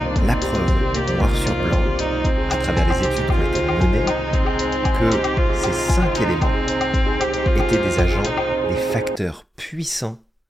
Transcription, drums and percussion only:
0.16 kick, closed hi-hat
0.42 closed hi-hat
0.55 closed hi-hat
0.68 kick, closed hi-hat
0.94 closed hi-hat
1.08 closed hi-hat
1.20 kick
1.47 closed hi-hat
1.72 kick, closed hi-hat
1.99 closed hi-hat
2.24 kick, closed hi-hat
2.51 closed hi-hat, low woodblock
2.64 closed hi-hat
2.77 kick, closed hi-hat
2.90 low woodblock
3.03 closed hi-hat
3.17 closed hi-hat
3.29 kick, low woodblock
3.55 closed hi-hat
3.69 low woodblock
3.81 kick, closed hi-hat
4.07 closed hi-hat, low woodblock
4.33 kick, closed hi-hat
4.46 low woodblock
4.59 closed hi-hat
4.72 closed hi-hat
4.85 kick, closed hi-hat, low woodblock
5.12 closed hi-hat
5.24 closed hi-hat, low woodblock
5.37 kick
5.63 closed hi-hat, low woodblock
5.89 kick, closed hi-hat
6.02 low woodblock
6.15 closed hi-hat
6.41 kick, closed hi-hat, low woodblock
6.68 closed hi-hat
6.81 closed hi-hat, low woodblock
6.94 kick, closed hi-hat
7.21 closed hi-hat, low woodblock
7.34 closed hi-hat
7.46 kick
7.60 low woodblock
7.73 closed hi-hat
7.98 kick, closed hi-hat, low woodblock
8.25 closed hi-hat
8.37 low woodblock

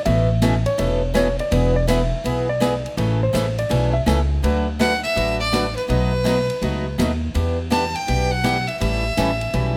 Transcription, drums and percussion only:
0.06 ride
0.42 snare, hi-hat pedal, ride
0.66 ride
0.79 ride
1.15 snare, hi-hat pedal, ride
1.39 ride
1.52 ride
1.88 snare, hi-hat pedal, ride
2.25 ride
2.62 snare, hi-hat pedal, ride
2.86 ride
2.98 ride
3.35 snare, hi-hat pedal, ride
3.58 ride
3.71 ride
4.08 snare, hi-hat pedal, ride
4.44 ride
4.81 snare, hi-hat pedal, ride
5.05 ride
5.17 ride
5.54 snare, hi-hat pedal, ride
5.78 ride
5.90 ride
6.26 snare, hi-hat pedal, ride
6.50 ride
6.62 ride
6.99 snare, hi-hat pedal, ride
7.35 ride
7.72 snare, hi-hat pedal, ride
7.95 ride
8.08 ride
8.44 snare, hi-hat pedal, ride
8.68 ride
8.81 ride
9.17 snare, hi-hat pedal, ride
9.41 ride
9.53 ride

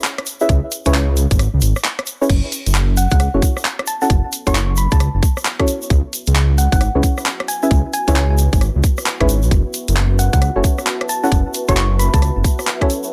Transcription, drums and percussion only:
0.04 clap, closed hi-hat, shaker
0.18 cross-stick, closed hi-hat
0.26 open hi-hat, shaker
0.40 shaker
0.49 kick, closed hi-hat, shaker
0.72 open hi-hat, shaker
0.85 kick, closed hi-hat, shaker
0.94 clap, closed hi-hat, shaker
1.17 open hi-hat, shaker
1.31 kick, closed hi-hat, shaker
1.39 cross-stick, closed hi-hat, shaker
1.61 open hi-hat, shaker
1.76 cross-stick, shaker
1.84 clap, closed hi-hat, shaker
1.99 cross-stick, closed hi-hat
2.06 open hi-hat, shaker
2.22 shaker
2.30 kick, closed hi-hat, crash, shaker
2.52 open hi-hat, shaker
2.66 closed hi-hat, shaker
2.75 clap, closed hi-hat, shaker
2.97 open hi-hat, shaker
3.11 kick, closed hi-hat, shaker
3.20 cross-stick, closed hi-hat, shaker
3.42 kick, open hi-hat, shaker
3.57 cross-stick, shaker
3.65 clap, closed hi-hat, shaker
3.79 cross-stick, closed hi-hat
3.87 open hi-hat, shaker
4.01 shaker
4.10 kick, closed hi-hat, shaker
4.33 open hi-hat, shaker
4.47 kick, closed hi-hat, shaker
4.55 clap, closed hi-hat, shaker
4.77 open hi-hat, shaker
4.91 kick, closed hi-hat, shaker
5.00 cross-stick, closed hi-hat, shaker
5.23 kick, open hi-hat, shaker
5.37 cross-stick, shaker
5.45 clap, closed hi-hat, shaker
5.59 kick, cross-stick, closed hi-hat
5.68 open hi-hat, shaker
5.82 shaker
5.90 kick, closed hi-hat, shaker
6.13 open hi-hat, shaker
6.26 closed hi-hat, shaker
6.36 clap, closed hi-hat, shaker
6.58 open hi-hat, shaker
6.72 kick, closed hi-hat, shaker
6.81 cross-stick, closed hi-hat, shaker
7.03 kick, open hi-hat, shaker
7.18 cross-stick, shaker
7.26 clap, closed hi-hat, shaker
7.40 cross-stick, closed hi-hat
7.48 open hi-hat, shaker
7.63 shaker
7.71 kick, closed hi-hat, shaker
7.93 open hi-hat, shaker
8.08 kick, closed hi-hat, shaker
8.16 clap, closed hi-hat, shaker
8.38 open hi-hat, shaker
8.53 kick, closed hi-hat, shaker
8.61 cross-stick, closed hi-hat, shaker
8.84 kick, open hi-hat, shaker
8.97 cross-stick, shaker
9.06 clap, closed hi-hat, shaker
9.20 kick, cross-stick, closed hi-hat
9.29 open hi-hat, shaker
9.43 shaker
9.51 kick, closed hi-hat, shaker
9.74 open hi-hat, shaker
9.88 closed hi-hat, shaker
9.96 clap, closed hi-hat, shaker
10.19 open hi-hat, shaker
10.33 kick, closed hi-hat, shaker
10.41 cross-stick, closed hi-hat, shaker
10.64 kick, open hi-hat, shaker
10.78 cross-stick, shaker
10.87 clap, closed hi-hat, shaker
11.01 cross-stick, closed hi-hat
11.09 open hi-hat, shaker
11.24 shaker
11.32 kick, closed hi-hat, shaker
11.54 open hi-hat, shaker
11.68 kick, closed hi-hat, shaker
11.77 clap, closed hi-hat
12.00 open hi-hat, shaker
12.14 kick, closed hi-hat, shaker
12.22 cross-stick, closed hi-hat, shaker
12.44 kick, open hi-hat, shaker
12.59 cross-stick, shaker
12.67 clap, closed hi-hat
12.81 kick, cross-stick, closed hi-hat
12.90 open hi-hat, shaker
13.03 shaker

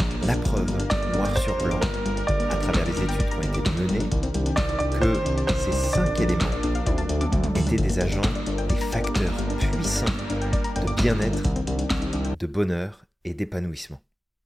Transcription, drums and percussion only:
0.00 closed hi-hat
0.11 closed hi-hat
0.23 open hi-hat
0.34 closed hi-hat
0.45 kick, closed hi-hat
0.57 closed hi-hat
0.68 closed hi-hat
0.80 closed hi-hat
0.91 kick, snare, clap, closed hi-hat
1.03 closed hi-hat
1.14 closed hi-hat
1.25 closed hi-hat
1.37 kick, closed hi-hat
1.48 closed hi-hat
1.60 closed hi-hat
1.71 closed hi-hat
1.82 kick, snare, clap, closed hi-hat
1.94 closed hi-hat
2.06 closed hi-hat
2.17 closed hi-hat
2.28 kick, closed hi-hat
2.40 closed hi-hat
2.51 closed hi-hat
2.63 closed hi-hat
2.74 kick, snare, clap, closed hi-hat
2.86 closed hi-hat
2.97 closed hi-hat
3.09 closed hi-hat
3.20 kick, closed hi-hat
3.31 closed hi-hat
3.43 closed hi-hat
3.54 closed hi-hat
3.66 kick, snare, clap, closed hi-hat
3.77 closed hi-hat
3.89 closed hi-hat
4.00 closed hi-hat
4.12 kick, closed hi-hat
4.23 closed hi-hat
4.34 closed hi-hat
4.46 closed hi-hat
4.57 kick, snare, clap, closed hi-hat
4.69 closed hi-hat
4.80 closed hi-hat
4.92 closed hi-hat
5.03 kick, closed hi-hat
5.15 closed hi-hat
5.26 closed hi-hat
5.38 closed hi-hat
5.49 kick, snare, clap, closed hi-hat
5.60 closed hi-hat
5.72 closed hi-hat
5.84 closed hi-hat
5.95 kick, closed hi-hat
6.06 closed hi-hat
6.17 closed hi-hat
6.29 closed hi-hat
6.41 kick, snare, clap, closed hi-hat
6.52 closed hi-hat
6.63 closed hi-hat
6.75 closed hi-hat
6.86 kick, closed hi-hat, high tom
6.98 closed hi-hat
7.09 closed hi-hat
7.21 closed hi-hat, mid tom
7.32 kick, closed hi-hat, mid tom
7.44 closed hi-hat, mid tom
7.55 floor tom, open hi-hat
7.67 closed hi-hat, floor tom
7.78 kick, closed hi-hat
7.89 closed hi-hat
8.01 closed hi-hat
8.12 closed hi-hat
8.24 kick, snare, clap, closed hi-hat
8.35 closed hi-hat
8.46 closed hi-hat
8.58 closed hi-hat
8.69 kick, closed hi-hat
8.81 closed hi-hat
8.92 closed hi-hat
9.04 closed hi-hat
9.15 kick, snare, clap, closed hi-hat
9.27 closed hi-hat
9.39 closed hi-hat
9.50 closed hi-hat
9.61 kick, closed hi-hat
9.73 closed hi-hat
9.84 closed hi-hat
9.96 closed hi-hat
10.07 kick, snare, clap, closed hi-hat
10.19 closed hi-hat
10.30 closed hi-hat
10.42 closed hi-hat
10.53 kick, closed hi-hat
10.64 closed hi-hat
10.76 closed hi-hat
10.87 closed hi-hat
10.99 kick, snare, clap, closed hi-hat
11.10 closed hi-hat
11.22 closed hi-hat
11.33 closed hi-hat
11.44 kick, closed hi-hat
11.56 closed hi-hat
11.67 closed hi-hat
11.79 closed hi-hat
11.90 kick, snare, clap, closed hi-hat
12.02 closed hi-hat
12.13 closed hi-hat
12.25 closed hi-hat

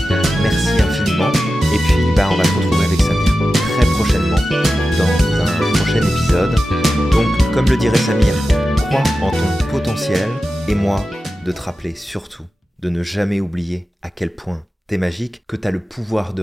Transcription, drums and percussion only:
0.23 snare, clap, closed hi-hat, high conga
0.52 open hi-hat, muted conga, low conga
0.79 kick, closed hi-hat, muted conga, high conga
1.06 closed hi-hat, muted conga, high conga
1.34 snare, clap, closed hi-hat, muted conga, high conga
1.61 open hi-hat, muted conga, low conga
1.89 kick, closed hi-hat, low conga
2.03 high conga
2.17 kick, closed hi-hat, muted conga
2.44 snare, clap, closed hi-hat, muted conga, high conga
2.72 open hi-hat, muted conga, low conga
2.99 kick, closed hi-hat, high conga
3.26 kick, closed hi-hat, muted conga, high conga
3.54 snare, clap, closed hi-hat, high conga
3.82 kick, open hi-hat, low conga
4.09 kick, closed hi-hat, low conga
4.23 high conga
4.37 kick, closed hi-hat
4.64 snare, clap, closed hi-hat, high conga
4.92 open hi-hat, muted conga, low conga
5.19 kick, closed hi-hat, high conga
5.46 closed hi-hat, high conga
5.74 snare, clap, closed hi-hat, muted conga, high conga
6.02 open hi-hat, muted conga, low conga
6.29 kick, closed hi-hat, low conga
6.43 high conga
6.56 kick, closed hi-hat, muted conga
6.84 snare, clap, closed hi-hat, muted conga, high conga
7.12 kick, closed hi-hat, low conga
7.40 kick, closed hi-hat, muted conga, high conga
7.66 kick, closed hi-hat, high conga
7.94 snare, clap, closed hi-hat, muted conga, high conga
8.22 kick, open hi-hat, muted conga, low conga
8.50 kick, closed hi-hat, low conga
8.63 high conga
8.77 kick, closed hi-hat
9.05 snare, clap, closed hi-hat, high conga
9.33 open hi-hat, low conga
9.60 kick, closed hi-hat, muted conga, high conga
9.87 closed hi-hat, high conga
10.14 snare, clap, closed hi-hat, muted conga, high conga
10.42 open hi-hat, muted conga, low conga
10.70 kick, closed hi-hat, muted conga, low conga
10.84 high conga
10.97 kick, closed hi-hat, muted conga
11.25 snare, clap, closed hi-hat, high conga
11.53 open hi-hat, low conga
11.80 kick, closed hi-hat, high conga
12.07 kick, closed hi-hat, high conga
12.35 high tom, muted conga, high conga
12.49 mid tom
12.62 mid tom, low conga
12.76 floor tom

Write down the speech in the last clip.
Donc merci infiniment. Et puis bah on va te retrouver avec Samir très prochainement dans un prochain épisode. Donc comme le dirait Samir, crois en ton potentiel et moi de te rappeler surtout de ne jamais oublier à quel point t'es magique, que tu as le pouvoir de